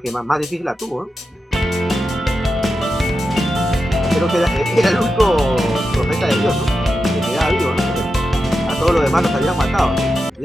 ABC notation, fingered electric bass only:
X:1
M:4/4
L:1/16
Q:1/4=164
K:F
V:1 name="Fingered electric bass" clef=bass
z16 | F,,, F,,3 C,,2 E,,, z F,,,2 z F,,, E,,,2 z F,,, | E,,, C,,3 D,,2 A,,,2 F,,,2 F,,,2 F,,2 z2 | B,,, B,,3 F,,2 A,,, z B,,,2 z B,,, A,,,2 z B,,, |
A,,, F,,3 G,,2 D,,2 B,,,2 B,,,2 F,,2 z2 | F,,, F,,3 C,,2 E,,, z F,,,2 z F,,, E,,,2 z F,,, | E,,, C,,3 D,,2 A,,,2 F,,,2 F,,,2 C,,2 z2 |]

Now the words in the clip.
que más, difícil la tuvo, ¿no? O sea, creo que eh, era, el único profeta de Dios, ¿no? Que quedaba vivo, ¿no? Porque a todos los demás los habían matado, ¿no? Y